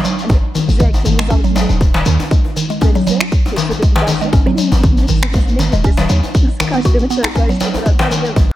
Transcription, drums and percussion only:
0.05 shekere
0.19 shekere
0.29 kick, djembe tone, shekere
0.55 djembe tone, shekere
0.69 shekere
0.80 kick, mid tom, shekere
0.94 djembe tone, shekere
1.05 shekere
1.19 finger snap, djembe tone, shekere
1.30 kick, shekere
1.44 shekere
1.56 djembe slap, djembe tone, shekere
1.69 shekere
1.81 kick, djembe tone, shekere
1.94 mid tom, djembe slap, shekere
2.05 shekere
2.20 djembe tone, shekere
2.31 kick, shekere
2.45 djembe tone
2.57 shekere
2.70 shekere
2.81 kick, djembe tone, shekere
2.95 shekere
3.07 djembe tone, shekere
3.21 finger snap
3.32 kick, shekere
3.46 djembe tone, shekere
3.56 djembe slap, shekere
3.71 djembe tone, shekere
3.82 kick, shekere
3.96 mid tom, djembe slap
4.07 djembe tone, shekere
4.22 shekere
4.33 kick, djembe tone, shekere
4.58 shekere
4.72 djembe tone, shekere
4.83 kick, mid tom, shekere
4.97 djembe tone, shekere
5.08 shekere
5.23 finger snap
5.33 kick, djembe tone, shekere
5.47 shekere
5.59 djembe slap, djembe tone, shekere
5.72 shekere
5.84 kick, shekere
5.97 mid tom, djembe slap, djembe tone, shekere
6.09 shekere
6.23 djembe tone, shekere
6.35 kick, shekere
6.60 finger snap, djembe tone, shekere
6.73 shekere
6.85 kick, djembe tone, shekere
6.99 shekere
7.10 shekere
7.23 finger snap, djembe tone, shekere
7.35 kick, djembe tone, shekere
7.50 shekere
7.60 djembe slap, shekere
7.74 djembe tone, shekere
7.86 kick, shekere
7.99 mid tom, djembe slap, djembe tone
8.11 shekere
8.25 shekere
8.36 kick, djembe tone, shekere

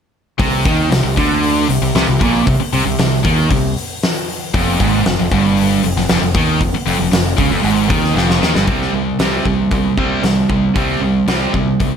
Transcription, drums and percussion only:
0.39 kick, open hi-hat
0.65 kick, open hi-hat
0.92 snare, open hi-hat
1.17 kick, open hi-hat
1.43 open hi-hat
1.69 open hi-hat
1.95 snare, open hi-hat
2.21 kick, open hi-hat
2.47 kick, open hi-hat
2.73 open hi-hat
2.99 snare, open hi-hat
3.25 kick, open hi-hat
3.50 kick, open hi-hat
3.77 open hi-hat
4.03 snare, open hi-hat
4.29 open hi-hat
4.54 kick, open hi-hat
4.80 kick, open hi-hat
5.05 snare, open hi-hat
5.32 kick, open hi-hat
5.57 open hi-hat
5.83 open hi-hat
5.96 snare
6.09 snare, open hi-hat
6.34 kick, open hi-hat
6.61 kick, open hi-hat
6.87 open hi-hat
7.13 snare, open hi-hat
7.38 kick, open hi-hat
7.64 open hi-hat
7.90 kick, open hi-hat
8.04 snare
8.17 snare
8.30 snare
8.43 snare
8.55 snare
8.67 kick, open hi-hat
8.82 snare
9.19 snare, open hi-hat
9.45 kick
9.71 kick, open hi-hat
9.98 kick
10.23 snare, open hi-hat
10.50 kick
10.76 kick, open hi-hat
11.28 snare, open hi-hat
11.54 kick
11.80 kick, open hi-hat

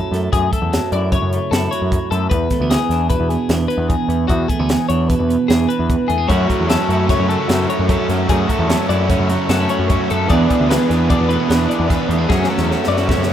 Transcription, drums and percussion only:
0.14 snare, closed hi-hat
0.33 kick, closed hi-hat
0.53 kick, closed hi-hat
0.73 snare, closed hi-hat
0.92 closed hi-hat
1.12 kick, closed hi-hat
1.33 closed hi-hat
1.53 snare, closed hi-hat
1.72 closed hi-hat
1.92 kick, closed hi-hat
2.12 closed hi-hat
2.31 kick, closed hi-hat
2.50 kick, snare, closed hi-hat
2.71 snare, closed hi-hat
2.91 snare, closed hi-hat
3.10 kick, closed hi-hat
3.30 closed hi-hat
3.49 snare, closed hi-hat
3.70 closed hi-hat
3.90 kick, closed hi-hat
4.10 closed hi-hat
4.29 kick, closed hi-hat
4.49 kick, closed hi-hat
4.69 snare, closed hi-hat
4.90 closed hi-hat
5.10 kick, closed hi-hat
5.30 closed hi-hat
5.50 snare, closed hi-hat
5.70 closed hi-hat
5.90 kick, closed hi-hat
6.10 closed hi-hat
6.30 kick, closed hi-hat
6.50 kick, closed hi-hat
6.70 snare, closed hi-hat
6.90 closed hi-hat
7.09 kick, snare, closed hi-hat
7.30 closed hi-hat
7.49 snare, closed hi-hat
7.70 closed hi-hat
7.89 kick, closed hi-hat
8.10 snare, closed hi-hat
8.29 kick, closed hi-hat
8.49 kick, closed hi-hat
8.70 snare, closed hi-hat
8.90 closed hi-hat
9.10 kick, closed hi-hat
9.30 snare, closed hi-hat
9.49 snare, closed hi-hat
9.69 closed hi-hat
9.90 kick, closed hi-hat
10.10 closed hi-hat
10.29 kick, closed hi-hat
10.50 kick, closed hi-hat
10.71 snare, closed hi-hat
10.91 snare, closed hi-hat
11.10 kick, closed hi-hat
11.30 closed hi-hat
11.50 snare, closed hi-hat
11.71 closed hi-hat
11.90 kick, snare, closed hi-hat
12.11 closed hi-hat
12.30 kick, snare
12.44 snare
12.58 snare
12.71 snare
12.84 snare
12.97 snare
13.09 kick, snare
13.23 snare

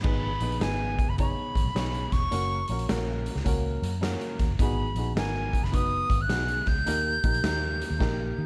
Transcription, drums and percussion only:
0.04 kick, crash
0.40 closed hi-hat
0.52 closed hi-hat
0.61 snare, closed hi-hat
0.99 kick, closed hi-hat
1.18 kick, closed hi-hat
1.55 kick, closed hi-hat
1.76 snare, closed hi-hat
1.94 closed hi-hat
2.12 kick, snare, closed hi-hat
2.32 closed hi-hat
2.68 closed hi-hat
2.79 closed hi-hat
2.89 snare, closed hi-hat
3.26 closed hi-hat
3.36 snare
3.46 kick, closed hi-hat
3.83 closed hi-hat
4.03 snare, closed hi-hat
4.21 closed hi-hat
4.39 kick, snare, closed hi-hat
4.59 kick, closed hi-hat
4.96 closed hi-hat
5.17 snare, closed hi-hat
5.53 kick, closed hi-hat
5.64 snare
5.73 kick, closed hi-hat
6.10 kick, closed hi-hat
6.29 snare, closed hi-hat
6.48 closed hi-hat
6.66 kick, snare, open hi-hat
6.87 closed hi-hat
7.23 kick, closed hi-hat
7.34 closed hi-hat
7.44 snare, closed hi-hat
7.82 closed hi-hat
8.00 kick, snare

